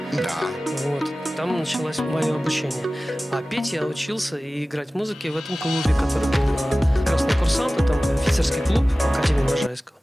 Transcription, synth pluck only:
X:1
M:4/4
L:1/16
Q:"Swing 16ths" 1/4=124
K:C#dor
V:1 name="Synth pluck"
z B z F z D z2 D z D z A, z B, z | B, z A, z D z2 F z B z F z A, z F | z16 | z C z C z F z G z F z C z2 E z |
C z C z G z B z C z c z G z2 G, |]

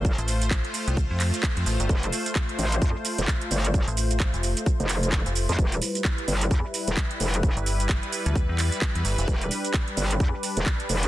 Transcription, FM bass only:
X:1
M:4/4
L:1/16
Q:"Swing 16ths" 1/4=130
K:Ephr
V:1 name="FM bass" clef=bass
z A,,,4 z2 C,,2 F,,2 z2 F,, A,,, G,,, | z16 | z A,,,4 F,,,2 z6 F,,,2 z | z16 |
z G,,,4 z2 D,,2 E,,2 z2 E,, G,,, F,,, | z16 |]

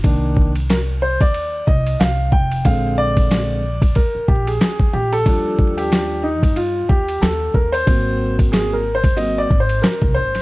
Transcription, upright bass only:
X:1
M:4/4
L:1/16
Q:"Swing 16ths" 1/4=92
K:Bb
V:1 name="Upright bass" clef=bass
C,,6- C,, E,,3 C,,2 C,,2 F,,,2 | B,,,8 z2 B,,,2 z2 B,,,2 | E,,6- E,, G,,3 E,,2 E,,2 E,,2 | _A,,,8- A,,,2 A,,,2 z C,, A,,,2 |]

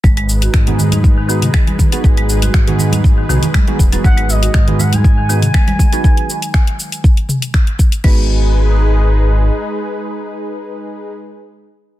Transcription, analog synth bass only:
X:1
M:4/4
L:1/8
Q:"Swing 16ths" 1/4=120
K:G#m
V:1 name="Analog synth bass" clef=bass
G,,,2 G,,4 z2 | G,,,2 G,,3 B,,, z D,,, | G,,,2 G,,4 z2 | z8 |
G,,,6 z2 | z8 |]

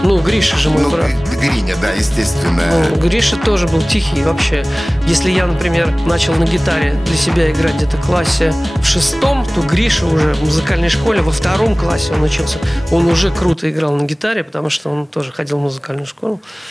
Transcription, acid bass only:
X:1
M:4/4
L:1/16
Q:"Swing 16ths" 1/4=124
K:C#m
V:1 name="Acid bass" clef=bass
C, C, C, G, C, C2 C, C, C, C C, B,, z E, E | C, C, G, C, C2 C, C, C, G, C, C2 C, C, C, | G, C, C2 C, C, C, G, C, C2 C, C, C, G, C, | C2 C, C, z G, C, C2 C, C, C, G, C, C2 |
C, C, C, G, C, C2 C, C, C, C, E C, z G, C | C, C, G, C, C z C, C, C, G, C, C z C, C, C, | G, C, C z C, C, C, G, C, C z C, C, C, G, C, |]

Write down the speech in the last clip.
Ну, Гриша же мой ну, брат. Гриня, да, естественно. Ну, Гриша тоже был тихий вообще. Если я, например, начал на гитаре для себя играть где-то в классе в шестом, то Гриша уже в музыкальной школе во втором классе он учился. Он уже круто играл на гитаре, потому что он тоже ходил в музыкальную школу.